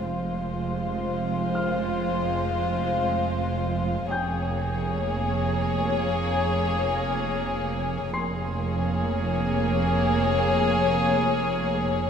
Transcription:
Already playing: G#4 G#5
0.04 F1 F2 G#3 F4 C5
1.55 F6
4.09 F1 F2 A#3 G#4 C#5 G5 G6
8.12 F1 F2 A#3 G#4 C#5 C6 C7

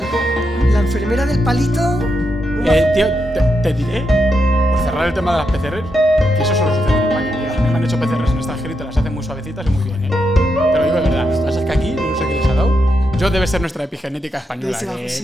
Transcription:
Already playing: D2 A#2 F4 C5
0.13 A#4
0.36 F4
0.60 C2 A#2
1.04 D4
1.31 A#1 A#2
1.73 D4
2.00 G1 A#2 A#4
2.43 D4
2.67 F1 F2 D#5, kick
3.13 C4
3.38 A#1 F2, kick
3.82 F4
4.08 C2 F2 D#5, kick
4.32 C5
4.52 C4
4.78 E2 F2, kick
5.21 A3
5.48 F2, kick
5.91 C4 D#5, muted upright bass stroke
6.18 F2 G2 C5, kick
6.40 G#4
6.66 F4
6.87 F2 A2 D#4, kick
7.11 C4
7.33 C4
7.57 F2 A#2, kick
8.01 A3
8.26 C3, kick
8.96 A2 C3, kick
9.66 G2 C3, kick
10.10 A#4 C5
10.36 F2 C3 C5, kick
10.59 D#5
10.78 E4
11.04 E2 C3 G4, kick
11.47 G4
11.74 D2 C3, kick
11.97 C5
12.17 G4 C5
12.43 C2 C3 C5, kick
12.87 G4
13.13 A1 C3, kick

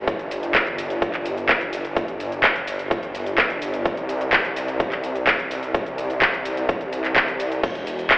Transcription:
0.08 G1, kick, closed hi-hat, shaker
0.19 closed hi-hat, shaker
0.31 open hi-hat, shaker
0.43 closed hi-hat, shaker
0.55 kick, clap, closed hi-hat, shaker
0.67 closed hi-hat, shaker
0.78 open hi-hat, shaker
0.90 closed hi-hat, shaker
1.02 kick, closed hi-hat, shaker
1.14 clap, closed hi-hat, shaker
1.26 open hi-hat, shaker
1.37 closed hi-hat, shaker
1.49 kick, clap, closed hi-hat, shaker
1.61 closed hi-hat, shaker
1.73 open hi-hat, shaker
1.85 closed hi-hat, shaker
1.97 kick, closed hi-hat, shaker
2.08 closed hi-hat, shaker
2.20 open hi-hat, shaker
2.32 closed hi-hat, shaker
2.44 kick, clap, closed hi-hat, shaker
2.56 closed hi-hat, shaker
2.67 open hi-hat, shaker
2.79 closed hi-hat, shaker
2.91 kick, closed hi-hat, shaker
3.03 closed hi-hat, shaker
3.15 open hi-hat, shaker
3.26 closed hi-hat, shaker
3.38 kick, clap, closed hi-hat, shaker
3.50 closed hi-hat, shaker
3.62 open hi-hat, shaker
3.74 closed hi-hat, shaker
3.85 C2, kick, closed hi-hat, shaker
3.97 closed hi-hat, shaker
4.09 open hi-hat, shaker
4.21 closed hi-hat, shaker
4.33 kick, clap, closed hi-hat, shaker
4.45 closed hi-hat, shaker
4.56 open hi-hat, shaker
4.68 closed hi-hat, shaker
4.80 kick, closed hi-hat, shaker
4.92 clap, closed hi-hat, shaker
5.04 open hi-hat, shaker
5.16 closed hi-hat, shaker
5.27 kick, clap, closed hi-hat, shaker
5.39 closed hi-hat, shaker
5.51 open hi-hat, shaker
5.63 closed hi-hat, shaker
5.75 kick, closed hi-hat, shaker
5.86 closed hi-hat, shaker
5.98 open hi-hat, shaker
6.10 closed hi-hat, shaker
6.22 kick, clap, closed hi-hat, shaker
6.34 closed hi-hat, shaker
6.45 open hi-hat, shaker
6.57 closed hi-hat, shaker
6.69 kick, closed hi-hat, shaker
6.81 closed hi-hat, shaker
6.93 open hi-hat, shaker
7.04 clap, closed hi-hat, shaker
7.16 kick, clap, closed hi-hat, shaker
7.28 closed hi-hat, shaker
7.40 open hi-hat, shaker
7.52 closed hi-hat, shaker
7.63 E1, kick, closed hi-hat, crash, ride, shaker
7.75 closed hi-hat, shaker
7.87 open hi-hat, shaker
7.99 closed hi-hat, shaker
8.11 kick, clap, closed hi-hat, ride, shaker

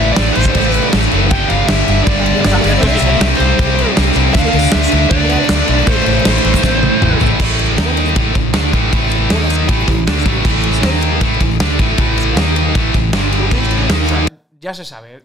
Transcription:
Already playing: A2 E3 A3 E5
0.00 A1
0.13 D5, snare, crash
0.17 A1 A2 E3 A3
0.32 C5, crash
0.36 A1 A2 E3 A3
0.45 kick
0.55 A1 A2 E3 A3, kick, crash
0.72 B4, crash
0.93 A1 A2 E3 A3, snare, crash
1.11 F#1 A2 E3 A3, crash
1.31 G1 G2 D3 G3 G5, kick, crash
1.49 G1 F5, crash
1.67 G1 G2 D3 G3 E5, snare, crash
1.88 G1 G2 D3 G3, crash
2.04 G1 G2 D3 G3 D5, kick, crash
2.26 crash
2.41 G1 G2 D5, snare, crash
2.45 D3 G3
2.64 G1 G2 D3 G3, crash
2.81 C2 C3 G3 C4 E5, kick, crash
3.01 C2, crash
3.19 C2 C3 G3 C4 E5, snare, crash
3.37 C2 C3 G3 C4 C5, crash
3.59 C2 C3 G3 C4, kick, crash
3.78 crash
3.97 C2 C3 G3 C4, snare, crash
4.15 C2 C3 G3 C4, crash
4.34 D2 D3 A3 D4 F5, kick, crash
4.53 D2, crash
4.72 D2 D3 A3 D4 E5, snare, crash
4.92 D2 D3 A3 D4, crash
5.10 D2 D3 A3 D4 D5, kick, crash
5.30 crash
5.49 D2 D3 A3 D4, snare, crash
5.68 B1 D3 A3 D4, crash
5.87 A1 A2 E3 A3 C5, kick, crash
6.06 A1, crash
6.25 A1 A2 E3 A3, snare, crash
6.44 A1 A2 E3 A3, crash
6.54 kick
6.63 A1 A2 E3 A3, kick, snare
6.83 high tom
7.01 A1 A2 E3 A3, mid tom
7.20 A1 A2 E3 A3, floor tom
7.40 A1 A2 E3 A3, kick, crash
7.59 ride
7.77 D#2 D#3 A#3 D#4, snare, ride
7.97 ride
8.16 A1 A2 E3 A3, kick, ride
8.35 A1 A2 E3, kick, ride
8.54 D2 D3 A3 D4, snare, ride
8.73 A1 A2 E3 A3, kick, ride
8.93 A1 A2 E3 A3, kick, ride
9.11 ride
9.30 D#2 D#3 A#3 D#4, snare, ride
9.41 snare
9.50 ride
9.69 A1 A2 E3 A3, kick, ride
9.88 A1 A2 E3, kick, snare, ride
10.06 D2 D3 A3 D4, snare, ride
10.25 A1 A2 E3 A3, kick, ride
10.45 A1 A2 E3 A3, kick, crash
10.63 ride
10.82 D#2 D#3 A#3 D#4, snare, ride
10.93 snare
11.02 ride
11.21 A1 A2 E3 A3, kick, ride
11.40 A1 A2 E3, kick, ride
11.59 D2 D3 A3 D4, snare, ride
11.79 A1 A2 E3 A3, kick, ride
11.98 A1 A2 E3 A3, kick, ride
12.18 ride
12.36 D#2 D#3 A#3 D#4, snare, ride
12.56 ride
12.75 A1 A2 E3 A3, kick, ride
12.94 A1 A2 E3, kick, ride
13.13 G1 G2 D3 G3, snare, ride
13.32 ride
13.51 A1 A2 E3 A3, kick, crash
13.71 ride
13.89 D#2 D#3 A#3 D#4, snare, ride
14.08 ride

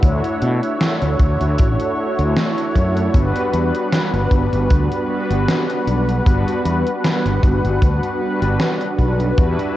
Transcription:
Already playing: E5 F#5
0.01 D2 A3 D4 E4 F#4 C#5, kick, closed hi-hat
0.24 closed hi-hat
0.42 B2, closed hi-hat
0.63 closed hi-hat
0.81 snare, closed hi-hat
1.02 D2, closed hi-hat
1.19 D2, kick, closed hi-hat
1.41 D2, closed hi-hat
1.58 A1, kick, closed hi-hat
1.80 closed hi-hat
2.19 D2, closed hi-hat
2.36 snare, closed hi-hat
2.58 closed hi-hat
2.75 F#2, kick, closed hi-hat
2.97 closed hi-hat
3.13 G1 G3 B3 D4 F#4 B4 F#5, kick, closed hi-hat
3.36 closed hi-hat
3.54 E2, closed hi-hat
3.75 closed hi-hat
3.93 snare, closed hi-hat
4.14 G1, closed hi-hat
4.31 G1, kick, closed hi-hat
4.53 G1, closed hi-hat
4.70 D2, kick, closed hi-hat
4.92 closed hi-hat
5.08 G3 B3 D4 F#4 B4
5.30 G1, closed hi-hat
5.48 snare, closed hi-hat
5.70 closed hi-hat
5.87 B1, closed hi-hat
6.09 closed hi-hat
6.24 G1 G3 B3 D4 F#4 B4, kick, closed hi-hat
6.48 closed hi-hat
6.65 E2, closed hi-hat
6.87 closed hi-hat
7.04 snare, closed hi-hat
7.25 G1, closed hi-hat
7.43 G1, kick, closed hi-hat
7.64 G1, closed hi-hat
7.82 D2, kick, closed hi-hat
8.03 closed hi-hat
8.20 G3 B3 D4 F#4 B4
8.42 G1, closed hi-hat
8.60 snare, closed hi-hat
8.81 closed hi-hat
8.99 B1, kick, closed hi-hat
9.20 closed hi-hat
9.36 E2 G3 D4 E4 F#4 B4 F#5 E6, kick, closed hi-hat
9.59 closed hi-hat

